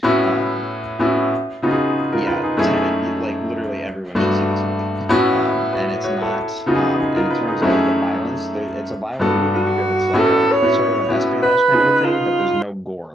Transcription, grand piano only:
0.03 A2 B3 C#4 E4 F#4
0.99 A2 B3 C#4 E4 F#4
1.62 C#3 B3 D#4 F4 F#4
1.71 G#4
2.13 F4 A#4
2.27 F4 B4
2.43 D#4 G#4
2.57 F#2 A3 C#4 E4 G#4
4.15 G2 A3 B3 D4 F#4
5.09 A2 B3 C#4 E4 F#4
5.73 F#4 B4
6.04 F#4 C#5
6.22 E4 A4
6.66 C#3 B3 D#4 F4 F#4
6.75 G#4
7.00 D#4 G#4
7.16 F4 A#4
7.31 F4 B4
7.47 D#4 G#4
7.62 F#2 A3 C#4 E4 F#4
7.70 G#4
9.19 G2 B3 D4 F#4 A4
10.13 A2 B3 C#4 E4 F#4
10.62 A2 B3 C#4 E4 F#4
11.09 A2 B3 C#4 E4 F#4
11.72 C#3 B3 D#4 F4 G#4

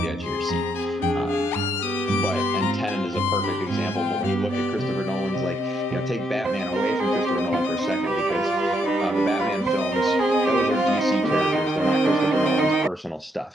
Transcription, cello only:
Already playing: F2
0.50 F2
1.02 F2
1.55 G2
2.08 G2
2.62 G#2
3.15 G2
3.70 G#2
4.23 G2
4.78 C3
5.35 C3
5.90 C3
6.45 C5
6.73 A#4
6.99 G#4
7.26 G4
7.53 F4
7.80 D#4
8.06 G4
8.32 F4
8.86 D#4
9.12 D4
9.39 F4
9.66 C5
9.93 A#4
10.19 G#4
10.46 G4
10.73 F4
10.99 D#4
11.26 G4
11.52 D#4
11.79 C4
12.05 D4
12.32 C4
12.58 D#4
12.85 D#5

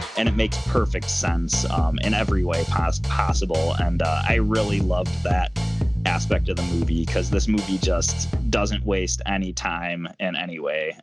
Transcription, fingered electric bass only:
0.27 B1
0.66 B1
1.02 F#1
1.53 B1
1.92 B1
2.28 F#1
2.68 F#1
3.04 C#2
3.54 F#1
3.94 F#1
4.30 A1
4.69 A1
5.06 E1
5.56 A1
5.95 A1
6.32 E1
6.71 E1
7.07 B1
7.58 E1
7.97 E1
8.33 B1

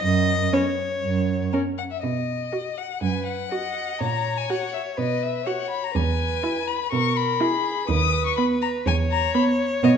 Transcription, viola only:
0.53 C#4
1.54 C#4
2.53 F#4
3.51 F#4
4.50 F#4
5.47 F#4
6.43 E4
7.41 E4
8.38 B3
9.35 B3
9.83 B3

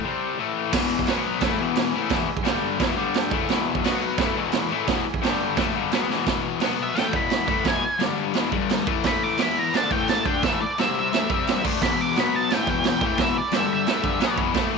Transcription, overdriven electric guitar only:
0.04 C3 G3 C4
0.38 A2 E3 A3
0.73 E2 B2 E3
1.08 B2 F#3 B3
1.41 A2 E3 A3
1.59 E2 B2 E3
1.93 A2 E3 A3
2.10 E2 B2 E3
2.28 muted overdriven electric guitar stroke
2.43 G2 D3 G3
2.78 E2 B2 E3
2.96 G2 D3 G3
3.32 A2 E3 A3
3.49 E2 B2 E3
3.84 B2 F#3 B3
4.18 A2 E3 A3
4.36 E2 B2 E3
4.70 A2 E3 A3
4.87 E2 B2 E3
5.05 muted overdriven electric guitar stroke
5.22 G2 D3 G3
5.57 A2 E3 A3
5.74 G2 D3 G3
5.92 B2 F#3 B3
6.08 E2 B2 E3
6.26 E2 B2 E3
6.61 B2 F#3 B3
6.95 A2 E3 A3
7.12 E2 B2 E3
7.47 A2 E3 A3
7.65 E2 B2 E3
7.84 muted overdriven electric guitar stroke
7.99 G2 D3 G3
8.35 E2 B2 E3
8.51 G2 D3 G3
8.87 A2 E3 A3
9.05 A2 E3 A3
9.39 E3 B3 E4
9.74 D3 A3 D4
9.91 A2 E3 A3
10.25 D3 A3 D4
10.44 A2 E3 A3
10.61 muted overdriven electric guitar stroke
10.79 C3 G3 C4
11.12 A2 E3 A3
11.29 C3 G3 C4
11.63 D3 A3 D4
11.82 E2 B2 E3
12.16 B2 F#3 B3
12.51 A2 E3 A3
12.69 E2 B2 E3
13.02 A2 E3 A3
13.19 E2 B2 E3
13.37 muted overdriven electric guitar stroke
13.52 G2 D3 G3
13.87 A2 E3 A3
14.03 G2 D3 G3
14.20 B2 F#3 B3
14.36 E2 B2 E3
14.54 A2 E3 A3

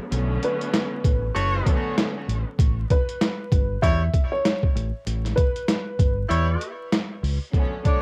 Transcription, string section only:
0.09 D3 F#3 A3 B3 C#4
1.62 D3 F#3 A3 B3 C#4
7.53 D3 F#3 A3 B3 C#4
7.83 D3 F#3 A3 B3 C#5

